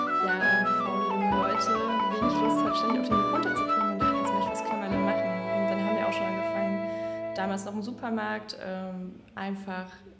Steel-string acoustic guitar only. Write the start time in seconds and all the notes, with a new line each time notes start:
Already playing: F#3 B3 D4 F#4
0.19 B3 D4 F#4
0.40 E2 B2 F#3 G#3 B3 E4
0.85 F#3 G#3 B3 E4
1.31 A2 E3 G3 C#4 E4
1.76 E3 G3 C#4 E4
1.99 G3 C#4 E4
2.21 D3 F#3 A3 D4 E4
2.65 F#3 A3 D4 E4
2.90 A3 D4 E4
3.10 E2 B2 E3 G#3 D4 E4
3.55 E3 G#3 D4 E4
3.79 E3 G#3 D4 E4
4.00 A2 E3 A3 C#4 E4
4.45 E3 A3 C#4 E4
4.68 A3 C#4 E4
4.89 A2 E3 A3 C#4
4.94 E4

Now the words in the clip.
ja, faule junge Leute wenig Lust, halt ständig auch den Müll runterzubringen und dachten jetzt, Mensch, was kann man denn machen? Und dann haben wir auch schon angefangen, damals noch im Supermarkt, ähm, einfach